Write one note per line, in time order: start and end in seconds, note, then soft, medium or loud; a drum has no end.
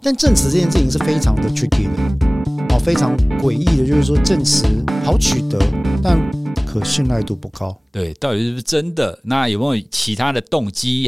0.26 0.45 D2 medium
0.26 0.49 G3 medium
0.26 0.49 C4 medium
0.26 0.49 D4 medium
0.26 0.49 A4 medium
0.26 kick loud
0.26 closed hi-hat medium
0.50 0.70 D3 loud
0.50 muted clean electric guitar stroke soft
0.50 open hi-hat medium
0.63 0.74 G3 medium
0.63 0.74 C4 medium
0.63 0.75 D4 medium
0.63 0.74 A4 medium
0.63 closed hi-hat soft
0.75 1.01 D2 medium
0.75 muted clean electric guitar stroke soft
0.75 kick loud
0.75 snare medium
0.75 closed hi-hat medium
0.88 muted clean electric guitar stroke soft
1.00 1.19 D3 medium
1.00 1.13 G3 medium
1.00 1.13 C4 medium
1.00 1.12 D4 medium
1.00 1.11 A4 medium
1.00 open hi-hat medium
1.13 1.23 G3 soft
1.13 1.23 C4 medium
1.13 1.24 D4 medium
1.13 1.24 A4 medium
1.13 closed hi-hat soft
1.23 1.42 D2 medium
1.23 muted clean electric guitar stroke soft
1.23 kick loud
1.23 closed hi-hat medium
1.37 1.48 G3 medium
1.37 1.48 C4 medium
1.37 1.49 D4 medium
1.37 1.49 A4 medium
1.48 1.67 D3 loud
1.48 muted clean electric guitar stroke soft
1.48 open hi-hat medium
1.61 muted clean electric guitar stroke soft
1.61 closed hi-hat medium
1.72 1.91 D2 medium
1.72 muted clean electric guitar stroke soft
1.72 kick loud
1.72 snare loud
1.72 closed hi-hat medium
1.85 1.96 G3 soft
1.85 1.96 C4 soft
1.85 1.96 D4 medium
1.85 1.96 A4 medium
1.97 2.16 C#2 medium
1.97 2.12 G3 medium
1.97 2.09 C4 medium
1.97 2.09 D4 medium
1.97 2.08 A4 medium
1.97 open hi-hat medium
2.09 muted clean electric guitar stroke soft
2.09 closed hi-hat soft
2.21 2.40 D2 loud
2.21 2.43 G3 medium
2.21 2.43 C4 medium
2.21 2.44 D4 medium
2.21 2.44 A4 medium
2.21 kick loud
2.21 closed hi-hat medium
2.45 2.64 D3 loud
2.45 open hi-hat medium
2.58 2.69 G3 soft
2.58 2.70 C4 soft
2.58 2.70 D4 medium
2.58 2.69 A4 medium
2.58 closed hi-hat soft
2.70 2.95 D2 medium
2.70 muted clean electric guitar stroke soft
2.70 kick loud
2.70 snare medium
2.70 closed hi-hat medium
2.83 muted clean electric guitar stroke soft
2.94 3.13 D3 loud
2.94 3.07 G3 medium
2.94 3.07 C4 medium
2.94 3.06 D4 medium
2.94 3.06 B4 medium
2.94 open hi-hat medium
3.06 3.16 G3 soft
3.06 3.17 C4 soft
3.06 3.17 D4 medium
3.06 3.17 A4 medium
3.06 closed hi-hat soft
3.17 3.37 D2 medium
3.17 muted clean electric guitar stroke soft
3.17 kick loud
3.17 closed hi-hat medium
3.31 3.42 G3 medium
3.31 3.42 C4 medium
3.31 3.43 D4 medium
3.31 3.42 A4 medium
3.42 3.62 D3 medium
3.42 muted clean electric guitar stroke soft
3.42 open hi-hat medium
3.55 muted clean electric guitar stroke soft
3.55 closed hi-hat soft
3.67 3.85 D2 medium
3.67 kick loud
3.67 snare loud
3.67 closed hi-hat medium
3.80 muted clean electric guitar stroke soft
3.92 4.10 C#2 medium
3.92 4.07 G3 medium
3.92 4.05 C4 medium
3.92 4.04 D4 medium
3.92 4.03 A4 medium
3.92 open hi-hat medium
4.04 muted clean electric guitar stroke soft
4.04 closed hi-hat medium
4.15 4.34 D2 loud
4.15 4.38 G3 medium
4.15 4.38 C4 medium
4.15 4.38 D4 medium
4.15 4.38 A4 medium
4.15 kick loud
4.15 closed hi-hat medium
4.40 4.58 D3 medium
4.40 open hi-hat medium
4.52 4.62 G3 medium
4.52 4.63 C4 medium
4.52 4.63 D4 medium
4.52 4.63 A4 medium
4.52 closed hi-hat soft
4.64 4.88 D2 medium
4.64 kick loud
4.64 snare medium
4.64 closed hi-hat medium
4.77 muted clean electric guitar stroke medium
4.88 5.06 D3 medium
4.88 5.01 G3 medium
4.88 5.00 C4 medium
4.88 5.00 D4 medium
4.88 5.00 A4 medium
4.88 open hi-hat medium
5.01 5.12 G3 soft
5.01 5.12 C4 medium
5.01 5.12 D4 medium
5.01 5.12 A4 medium
5.01 closed hi-hat medium
5.12 5.31 D2 medium
5.12 kick medium
5.12 closed hi-hat medium
5.25 5.36 G3 medium
5.25 5.35 C4 medium
5.25 5.36 D4 medium
5.25 5.36 A4 medium
5.36 5.54 D3 loud
5.36 open hi-hat medium
5.50 muted clean electric guitar stroke soft
5.50 closed hi-hat medium
5.60 5.79 D2 loud
5.60 muted clean electric guitar stroke soft
5.60 kick loud
5.60 snare loud
5.60 closed hi-hat medium
5.73 5.83 G3 medium
5.73 5.83 C4 medium
5.73 5.83 D4 medium
5.73 5.84 A4 medium
5.84 6.03 C#2 medium
5.84 6.00 G3 medium
5.84 5.97 C4 medium
5.84 5.97 D4 medium
5.84 5.96 A4 medium
5.84 open hi-hat medium
5.97 muted clean electric guitar stroke soft
5.97 closed hi-hat medium
6.08 6.27 D2 loud
6.08 6.31 G3 medium
6.08 6.31 C4 medium
6.08 6.31 D4 medium
6.08 6.31 A4 loud
6.08 kick loud
6.08 closed hi-hat medium
6.32 6.51 D3 loud
6.32 open hi-hat medium
6.45 6.55 G3 medium
6.45 6.55 C4 medium
6.45 6.55 D4 medium
6.45 6.56 A4 medium
6.45 closed hi-hat soft
6.56 6.82 D2 medium
6.56 muted clean electric guitar stroke soft
6.56 kick loud
6.56 snare medium
6.56 closed hi-hat medium
6.69 muted clean electric guitar stroke soft
6.81 7.00 D3 medium
6.81 6.93 G3 medium
6.81 6.93 C4 medium
6.81 6.92 D4 medium
6.81 6.93 B4 medium
6.81 open hi-hat medium
6.93 7.03 G3 medium
6.93 7.04 C4 medium
6.93 7.04 D4 medium
6.93 7.05 A4 medium
6.93 closed hi-hat soft
7.05 7.24 D2 medium
7.05 muted clean electric guitar stroke soft
7.05 kick loud
7.05 closed hi-hat medium
7.18 7.28 G3 medium
7.18 7.29 C4 medium
7.18 7.28 D4 medium
7.18 7.29 A4 medium
7.29 7.48 D3 loud
7.29 open hi-hat medium
7.42 muted clean electric guitar stroke soft
7.42 closed hi-hat medium
7.53 7.72 D2 medium
7.53 kick loud
7.53 snare loud
7.53 closed hi-hat medium
7.67 muted clean electric guitar stroke soft
7.78 7.97 C#2 loud
7.78 7.94 G3 medium
7.78 7.91 C4 medium
7.78 7.90 D4 medium
7.78 7.90 A4 medium
7.78 open hi-hat medium
7.91 closed hi-hat soft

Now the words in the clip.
但证词这件事情是非常的 tricky 的 哦，非常诡异的，就是说证词好取得，但。可信赖度不高，对，到底是不是真的？那有没有其他的动机？